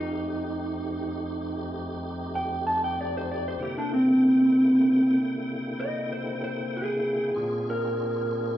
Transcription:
Already playing: tonewheel organ F2 A3 C4 D#4 G4, clean electric guitar D#4
2.35 clean electric guitar G5
2.67 clean electric guitar A5
2.84 clean electric guitar G5
3.01 clean electric guitar D5
3.17 clean electric guitar C5
3.32 clean electric guitar D5
3.48 clean electric guitar C5
3.59 tonewheel organ C3 D3 A#3 E4 G5, clean electric guitar G4
3.78 clean electric guitar D4
3.94 clean electric guitar C4
5.80 clean electric guitar D#5
6.12 clean electric guitar C5
6.44 clean electric guitar C5
6.77 clean electric guitar G#4
7.35 tonewheel organ A#2 C4 D4 F4 G#4
7.70 clean electric guitar A#4

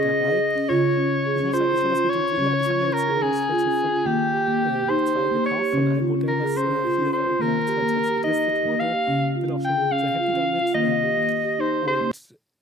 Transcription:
Already playing: marimba C#3, soprano saxophone D#5
0.00 marimba C#4
0.27 marimba G#4
0.55 marimba C#4
0.69 marimba C#3 F4, soprano saxophone C#5
0.97 marimba C#4
1.25 marimba G#4
1.39 marimba C#4
1.53 marimba F4, soprano saxophone C5
1.82 marimba C#4
1.96 marimba F4
2.09 soprano saxophone C#5
2.37 marimba C#3 C#4
2.66 marimba F4
2.80 marimba C#4
2.93 soprano saxophone A#4
3.08 marimba G#4
3.22 marimba C#4, soprano saxophone G#4
3.51 marimba F4
3.65 marimba C#4
3.92 marimba F4
4.06 marimba D#3 A#3, soprano saxophone G4
4.33 marimba G4
4.47 marimba A#3
4.75 marimba G4
4.89 marimba D#4, soprano saxophone C5
5.17 marimba G4
5.31 marimba A#3
5.46 soprano saxophone C#5
5.59 marimba G4
5.73 marimba C#3 C#4
6.00 marimba F4
6.14 marimba C#4
6.28 soprano saxophone A#4
6.42 marimba G#4
6.56 marimba C#4, soprano saxophone C5
6.84 marimba F4
6.97 marimba C#4
7.13 soprano saxophone C5
7.26 marimba F4
7.40 marimba D#3 A#3, soprano saxophone A#4
7.67 marimba G4
7.82 marimba A#3
8.10 marimba G4
8.24 marimba D#4, soprano saxophone D#5
8.52 marimba G4
8.65 marimba A#3
8.80 soprano saxophone F5
8.93 marimba G4
9.07 marimba C#3 C#4
9.35 marimba F4
9.49 marimba C#4
9.64 soprano saxophone G5
9.77 marimba G#4
9.91 marimba C#4, soprano saxophone F5
10.19 marimba F4
10.33 marimba C#4
10.61 marimba F4
10.75 marimba D#3 A#3, soprano saxophone D#5
11.03 marimba G4
11.17 marimba A#3
11.44 marimba G4
11.58 marimba D#4, soprano saxophone C5
11.87 marimba G4, soprano saxophone C5
12.01 marimba A#3

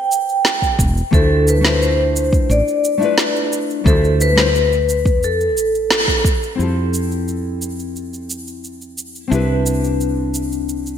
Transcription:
Already playing: vibraphone G5
0.12 shaker
0.29 shaker
0.45 snare, shaker
0.62 kick, shaker
0.79 fretless electric bass E1, kick, shaker
0.97 shaker
1.11 fretless electric bass D2, nylon-string guitar A3 D4 E4 F4 C5, vibraphone A4, kick, shaker
1.48 vibraphone B4, shaker
1.61 nylon-string guitar A3 D4 E4, snare
1.65 nylon-string guitar F4 C5, shaker
1.82 vibraphone C5, shaker
2.16 shaker
2.33 kick, shaker
2.49 fretless electric bass A1, vibraphone D5, shaker
2.68 shaker
2.84 shaker
2.98 nylon-string guitar A3 D4 E4
3.02 nylon-string guitar F4 B4, shaker
3.18 snare, shaker
3.36 shaker
3.52 shaker
3.70 shaker
3.84 fretless electric bass D2, nylon-string guitar A3 D4 E4 F4 C5, vibraphone A4, kick, shaker
4.04 shaker
4.21 vibraphone B4, shaker
4.36 nylon-string guitar A3 D4 E4 F4 C5, snare, shaker
4.55 shaker
4.72 shaker
4.89 shaker
5.06 kick, shaker
5.22 fretless electric bass F2, vibraphone A4, shaker
5.41 shaker
5.57 fretless electric bass A1, shaker
5.75 shaker
5.91 snare, shaker
6.08 kick, shaker
6.25 kick, shaker
6.43 shaker
6.55 fretless electric bass F2, nylon-string guitar C4 E4 F4
6.60 nylon-string guitar G4 A4, shaker
6.94 shaker
7.11 shaker
7.28 shaker
7.62 shaker
7.79 shaker
7.96 shaker
8.14 shaker
8.30 shaker
8.47 shaker
8.64 shaker
8.81 shaker
8.98 shaker
9.15 shaker
9.28 fretless electric bass C2, nylon-string guitar C4 D4 E4
9.32 nylon-string guitar G4 B4, shaker
9.66 shaker
9.84 shaker
10.00 shaker
10.34 shaker
10.52 shaker
10.69 shaker
10.86 shaker

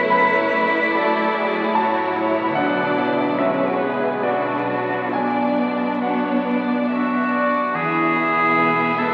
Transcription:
Already playing: double bass section F#1, harp F#2 A3 E4 F#4, grand piano A3 E4 F#4 A4, viola section A3, violin section E4, cello section B4
0.10 grand piano F#2 B5, violin section C#5
0.52 grand piano A3, violin section D5
0.93 viola section A3, grand piano F#4, cello section A4
1.33 viola section F#3, grand piano A3, cello section G#4
1.74 double bass section A1, grand piano F#4 A5, cello section F#4, violin section C#5
2.16 grand piano E4, cello section E4, violin section C#5
2.40 harp B2
2.44 harp B3
2.49 harp D3
2.53 grand piano B1 F#5, cello section D4, harp F#4, violin section D5
2.58 double bass section B1, violin section D4
2.98 grand piano B3, cello section E4
3.38 viola section G#3, violin section C#4 B4, grand piano F#4 E5, cello section F#4
3.80 violin section B3, cello section G#4, grand piano B4
4.22 viola section F#3, violin section D4 B4, grand piano F#4 D5, cello section F#4
4.67 viola section F#3, grand piano D4, cello section F#4
5.13 grand piano B1 G#5, viola section B3, cello section D4, violin section D4 D5
5.58 grand piano B3
6.02 grand piano F#4 F#5, violin section C#5
6.45 grand piano B4, violin section D5
6.88 grand piano F#4, oboe F#4, violin section E5
7.31 grand piano D4, violin section D5
7.73 double bass section E1, grand piano E2, cello section E2, harp E3, viola section B3, violin section E4 E5, oboe G#4
8.16 grand piano E4 G#4
8.57 grand piano B3 E4 G#4, harp B4
8.99 grand piano E4 B4, oboe A4, harp E5

